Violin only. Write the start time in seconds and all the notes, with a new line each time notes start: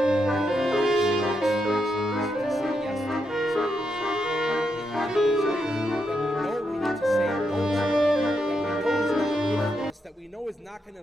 Already playing: D4
0.48 F4
1.41 D#4
2.35 D4
2.82 C4
3.27 F4
5.08 F#4
5.16 E4
7.02 D4
8.84 D4
9.78 C4